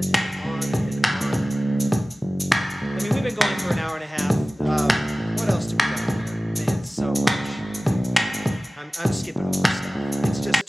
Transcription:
Already playing: F#1
0.02 shaker
0.14 finger snap, kick, shaker
0.32 shaker
0.44 C#2
0.62 shaker
0.74 kick, shaker
0.92 shaker
1.03 F#1, finger snap
1.20 C#2, shaker
1.33 kick, shaker
1.51 shaker
1.80 shaker
1.92 kick, shaker
2.10 shaker
2.22 F#1
2.40 shaker
2.52 finger snap, kick, shaker
2.70 shaker
2.81 C#2
3.00 shaker
3.11 C#2, kick, shaker
3.30 shaker
3.40 C#2, finger snap
3.57 F#1, shaker
3.71 kick, shaker
3.89 shaker
4.17 F#1, shaker
4.30 D2, kick, shaker
4.48 shaker
4.59 D2
4.78 shaker
4.90 finger snap, kick, shaker
5.08 shaker
5.18 A1
5.38 shaker
5.49 kick, shaker
5.67 shaker
5.78 D2, finger snap
5.95 A1, shaker
6.08 kick, shaker
6.27 shaker
6.56 shaker
6.68 kick, shaker
6.86 shaker
6.97 C#2
7.16 shaker
7.27 finger snap, kick, shaker
7.45 shaker
7.57 G#1
7.74 shaker
7.86 B1, kick, shaker
8.04 shaker
8.16 G#1, finger snap
8.33 G#1, shaker
8.46 kick, shaker
8.64 shaker
8.94 shaker
9.05 F#1, kick, shaker
9.23 shaker
9.35 F#1
9.53 shaker
9.64 finger snap, kick, shaker
9.83 shaker
9.94 C#2
10.12 shaker
10.24 kick, shaker
10.42 shaker
10.53 F#1, finger snap

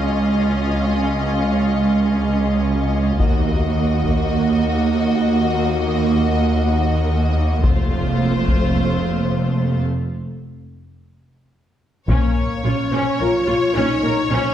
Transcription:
Already playing: C#2 C#4 F4 D#5
3.19 D#2 A#3 F#4 D#5, taiko
4.04 taiko
7.63 F1 F2 A3 F4 C5, taiko
8.48 taiko
12.08 A#1 A#2 A#3 C#4 C#5, taiko
12.64 A#1 A#2 C#4 F4
12.91 A#1 A#2 C#4
13.20 A#1 A#2 F4 A#4
13.46 A#1 A#2 F4
13.74 A#1 A#2 C#4 D#4
14.03 A#1 A#2 A#4
14.31 A#1 A#2 C#4

